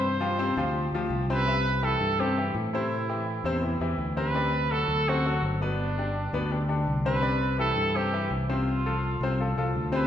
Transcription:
<<
  \new Staff \with { instrumentName = "Trumpet" } { \time 4/4 \key c \major \tempo 4 = 166 c''2. r8 b'8~ | b'4 a'4 g'4 r8 e'8~ | e'2~ e'8 r4 b'8~ | b'4 a'4 fis'4 r8 d'8~ |
d'2~ d'8 r4 b'8~ | b'4 a'4 g'4 r8 f'8~ | f'2~ f'8 r4 b'8 | }
  \new Staff \with { instrumentName = "Grand piano" } { \time 4/4 \key c \major <c c' c''>8 <f f' g'>8 <c c' c''>8 <f f' g'>4 <f f' g'>4 <c c' c''>8 | <c c' e''>4 <e e' g'>4 <c c' c''>8 <e e' g'>4 <c c' c''>8~ | <c c' c''>8 <e e' g'>4 <c c' c''>8 <e e' g'>8 <e e' g'>4 <c c' c''>8 | <c c' d''>4 <fis fis' a'>4 <c c' c''>8 <fis fis' a'>4 <b, b b'>8~ |
<b, b b'>8 <d d' g'>4 <b, b b'>8 <d d' g'>8 <d d' g'>4 <c c' c''>8 | <c c' d''>4 <e e' g'>4 <c c' c''>8 <e e' g'>4 <c c' c''>8~ | <c c' c''>8 <f f' a'>4 <c c' c''>8 <f f' a'>8 <f f' a'>4 <c c' c''>8 | }
  \new Staff \with { instrumentName = "Fingered electric bass" } { \clef bass \time 4/4 \key c \major g,4. d,4 d,8 c,4~ | c,4. g,4. a,4~ | a,4. e,4 e,8 d,4~ | d,4. d,4. g,,4~ |
g,,4. d,4. c,4~ | c,4. g,4. c,4~ | c,4. c,4 c,8 d,4 | }
>>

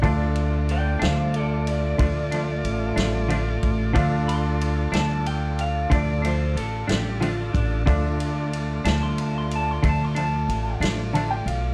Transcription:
<<
  \new Staff \with { instrumentName = "Clean electric guitar" } { \time 12/8 \key d \minor \tempo 4. = 61 d''8 r8 <d'' g''>8 <c'' f''>8 <a' d''>8 d''2 r4. | r8 c'''4 a''8 g''8 f''8 d''8 c''8 a'8 g'8 f'8 d'8 | d'4 r8 a''16 c'''16 a''16 c'''16 a''16 c'''16 a''16 c'''16 a''4 r4. | }
  \new Staff \with { instrumentName = "Upright piano" } { \time 12/8 \key d \minor << { r1. | r1. | r1 r4 a''16 g''16 f''8 | } \\ { <d' f' a' d''>1. | <d' f' a' f''>1. | <d' f' a' d''>1. | } >> }
  \new Staff \with { instrumentName = "Tonewheel organ" } { \time 12/8 \key d \minor <a f' d''>1. | <f' a' d''>1. | <a f' d''>1. | }
  \new Staff \with { instrumentName = "Clean electric guitar" } { \time 12/8 \key d \minor <d f a d'>8 r4 <f a d'>8 r4 <d f a d'>8 <f a d'>8 r8 <f a d'>8 <d f a d'>8 r8 | <d f a d'>8 r4 <f a d'>8 r4 <d f a d'>8 <f a d'>8 r8 <f a d'>8 <d f a d'>8 r8 | <d f a d'>8 r4 <f a d'>8 r4 <d f a d'>8 <f a d'>8 r8 <f a d'>8 <d f a d'>8 r8 | }
  \new Staff \with { instrumentName = "Upright bass" } { \clef bass \time 12/8 \key d \minor d,4. d,4. d,4 a,,8 a,,4 a,,8 | d,4. d,4. d,4 a,,8 a,,4 a,,8 | d,4. d,4. d,4 a,,8 a,,4 b,,8 | }
  \new DrumStaff \with { instrumentName = "Drums" } \drummode { \time 12/8 <bd cymr>8 cymr8 cymr8 <cymr sn>8 cymr8 cymr8 <bd cymr>8 cymr8 cymr8 <cymr sn>8 cymr8 <bd cymr>8 | <bd cymr>8 cymr8 cymr8 <cymr sn>8 cymr8 cymr8 <bd cymr>8 cymr8 cymr8 <cymr sn>8 cymr8 <bd cymr>8 | <bd cymr>8 cymr8 cymr8 <cymr sn>8 cymr8 cymr8 <bd cymr>8 cymr8 cymr8 <cymr sn>8 cymr8 cymr8 | }
>>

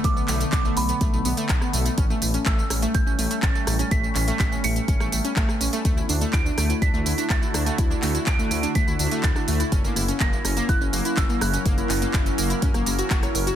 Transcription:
<<
  \new Staff \with { instrumentName = "Synth bell" } { \time 4/4 \key d \major \tempo 4 = 124 d'''4 d'''8 b''2 r8 | r4 e'''4 g'''4 a'''4 | b'''4 b'''8 cis''''2 r8 | r4 d''''4 b'''4 a'''4 |
r4 d''''4 b'''4 a'''4 | r4 ais'''4 fis'''4 e'''8 fis'''8~ | fis'''2. r4 | }
  \new Staff \with { instrumentName = "Ambient pad" } { \time 4/4 \key d \major << { <d b>1 | <g cis'>1~ | <g cis'>1 | <d a fis'>1~ |
<d a fis'>1 | <fis cis' ais'>1~ | <fis cis' ais'>1 | } \\ { a1~ | a1 | b1 | e'1~ |
e'1 | e'1~ | e'1 | } >> }
  \new Staff \with { instrumentName = "Synth pluck" } { \time 4/4 \key d \major a16 b16 a16 a16 b16 a16 a16 b16 a16 a16 b16 a16 r16 b16 a16 a16 | cis'16 a16 a16 cis'16 a16 a16 cis'16 a16 a16 cis'16 a16 a16 cis'16 a16 a16 cis'16 | a16 a16 cis'16 a16 r16 cis'16 a16 a16 cis'16 a16 a16 cis'16 a16 a16 cis'16 a16 | a16 e'16 d'16 a16 e'16 d'16 a16 e'16 d'16 a16 e'16 d'16 a16 e'16 d'16 a16 |
e'16 d'16 a16 e'16 d'16 a16 e'16 d'16 a16 e'16 d'16 a16 e'16 d'16 a16 e'16 | cis'16 ais16 e'16 cis'16 ais16 e'16 cis'16 ais16 e'16 cis'16 ais16 e'16 cis'16 ais16 e'16 cis'16 | ais16 e'16 cis'16 ais16 e'16 cis'16 ais16 e'16 cis'16 ais16 ais16 fis'16 fis'16 cis''16 ais'16 fis'16 | }
  \new Staff \with { instrumentName = "Detuned saw bass" } { \clef bass \time 4/4 \key d \major b,,16 r16 b,,16 r16 b,,16 r16 b,,16 r16 b,,16 b,,16 b,,16 r16 b,,16 r16 b,,16 r16 | a,,16 r16 a,,16 r16 a,,16 r16 a,,16 r16 a,,16 a,,16 a,,16 r16 a,,16 r16 a,,16 r16 | a,,16 r16 a,,16 r16 a,,16 r16 a,,16 r16 a,,16 a,,16 a,,16 r16 a,,16 r16 a,,16 r16 | d,16 r16 d,16 r16 d,16 r16 d,16 r16 d,16 d,16 d,16 r16 d,16 r16 d,16 r16 |
d,16 r16 d,16 r16 d,16 r16 d,16 r16 d,16 d,16 d,16 r16 d,16 r16 d,16 r16 | fis,,16 r16 fis,,16 r16 fis,,16 r16 fis,,16 r16 fis,,16 fis,,16 fis,,16 r16 fis,,16 r16 fis,,16 r16 | fis,,16 r16 fis,,16 r16 fis,,16 r16 fis,,16 r16 fis,16 fis,,16 fis,,16 r16 fis,,16 r16 fis,,16 r16 | }
  \new DrumStaff \with { instrumentName = "Drums" } \drummode { \time 4/4 <hh bd tamb>16 tamb16 <hc hho tamb>16 <hh tamb>16 <hc hh bd tamb>16 tamb16 <hho tamb>16 <hh tamb>16 <hh bd tamb>16 tamb16 <hho tamb>16 <hh tamb>16 <hc hh bd tamb>16 <ss tamb>16 <hho tamb>16 <hh tamb>16 | <hh bd tamb>16 tamb16 <hho tamb>16 <hh tamb>16 <hc hh bd tamb>16 tamb16 <hho ss tamb>16 <hh tamb>16 <hh bd tamb>16 tamb16 <hho tamb>16 <hh tamb>16 <hc hh bd tamb>16 tamb16 <hho ss tamb>16 <hh tamb>16 | <hh bd tamb>16 tamb16 <hc hho tamb>16 <hh tamb>16 <hc hh bd tamb>16 tamb16 <hho tamb>16 <hh tamb>16 <hh bd tamb>16 <ss tamb>16 <hho tamb>16 <hh tamb>16 <hc hh bd tamb>16 <ss tamb>16 <hho tamb>16 <hh tamb>16 | <hh bd tamb>16 tamb16 <hho tamb>16 <hh tamb>16 <hc hh bd tamb>16 tamb16 <hho ss tamb>16 <hh tamb>16 <hh bd tamb>16 tamb16 <hho tamb>16 <hh tamb>16 <hc hh bd tamb>16 tamb16 <hho ss tamb>16 <hh tamb>16 |
<hh bd tamb>16 tamb16 <hc hho tamb>16 <hh tamb>16 <hc hh bd tamb>16 tamb16 <hho tamb>16 <hh tamb>16 <hh bd tamb>16 tamb16 <hho tamb>16 <hh tamb>16 <hc hh bd tamb>16 <ss tamb>16 <hho tamb>16 <hh tamb>16 | <hh bd tamb>16 tamb16 <hho tamb>16 <hh tamb>16 <hc hh bd tamb>16 tamb16 <hho ss tamb>16 <hh tamb>16 <hh bd tamb>16 tamb16 <hho tamb>16 <hh tamb>16 <hc hh bd tamb>16 tamb16 <hho ss tamb>16 <hh tamb>16 | <hh bd tamb>16 <hh tamb>16 <hc hho tamb>16 <hh tamb>16 <hc hh bd tamb>16 <hh tamb>16 <hho tamb>16 <hh tamb>16 <hh bd tamb>16 <hh ss tamb>16 <hho tamb>16 <hh tamb>16 <hc hh bd tamb>16 <hh ss tamb>16 <hho tamb>16 <hh tamb>16 | }
>>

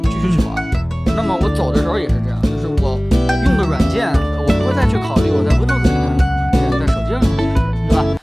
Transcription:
<<
  \new Staff \with { instrumentName = "Mandolin" } { \time 4/4 \key d \major \tempo 4 = 176 cis''4. fis''8 e''8 cis''8 e''4 | d''2.~ d''8 r8 | r4. g''4 e''8 e''4 | d''4 r2. |
e''8 fis''4. fis''4. d''8 | e''2.~ e''8 r8 | }
  \new Staff \with { instrumentName = "Tonewheel organ" } { \time 4/4 \key d \major r1 | r1 | r4 <g' b' d''>8 r4. <g' b' d''>8 r8 | r4 <fis' a' d''>8 r4. <fis' a' e''>8 r8 |
r4 <fis' b' d''>8 r4. <fis' b' d''>8 r8 | r4 <e' a' cis''>8 r4. <e' a' e''>8 r8 | }
  \new Staff \with { instrumentName = "Pedal steel guitar" } { \time 4/4 \key d \major r1 | r1 | r1 | r4 \tuplet 3/2 { e''8 d''8 b'8 a'8 fis'8 e'8 } d'8. r16 |
r1 | r4. a'8 b'8 a'8 r4 | }
  \new Staff \with { instrumentName = "Steel-string acoustic guitar" } { \time 4/4 \key d \major << { r4 <e a cis' e'>4 r4 <e a cis' e'>8 <cis' e'>8 | r4 <d a d' fis'>4 r4 <d a d' fis'>4 | r4 <g b e'>4 r2 | r4 <fis a d' e'>4 r4 <fis a d' e'>4 |
r4 <d b cis' fis'>4 r4 <d b cis' fis'>8 <cis' fis'>8 | r4 <e a cis' e'>8 <cis' e'>8 r4 <e a cis' e'>4 | } \\ { a,2 e,2 | d2 a,2 | g2 fis4 cis4 | d2 a,2 |
b,2 fis,2 | a,2 e,2 | } >> }
  \new Staff \with { instrumentName = "Fingered electric bass" } { \clef bass \time 4/4 \key d \major a,,2 e,,2 | d,2 a,,2 | g,,4 b,,4 d,4 e,8 r8 | d,4 fis,4 g,8 r8 fis,4 |
b,,4 d,4 cis,4 b,,4 | a,,4 g,,4 a,,4 fis,,4 | }
  \new DrumStaff \with { instrumentName = "Drums" } \drummode { \time 4/4 <bd sn>8 sn8 <hhp bd sn>8 sn8 <bd sn>8 sn8 <hhp bd sn>8 sn8 | <bd sn>8 sn8 <hhp bd sn>8 sn8 <bd sn>8 sn16 sn16 <hhp bd sn>8 sn8 | <bd sn>16 sn16 sn8 <hhp bd sn>8 sn16 sn16 <bd sn>8 sn8 <hhp bd sn>8 sn8 | <bd sn>16 sn16 sn8 <hhp bd sn>8 sn16 sn16 <bd sn>8 sn8 <hhp bd sn>8 sn8 |
<bd sn>16 sn16 sn8 <hhp bd sn>8 sn8 <bd sn>8 sn8 <hhp bd sn>8 sn8 | <bd sn>16 sn16 sn8 <hhp bd sn>8 sn16 sn16 <bd sn>8 sn8 <hhp bd sn>8 sn8 | }
>>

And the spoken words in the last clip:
继续去玩。那么我走的时候也是这样，就是我 用的软件，呃我不会再去考虑我在 Windows 平台上用什么软件，在手机上用什么软件，对吧？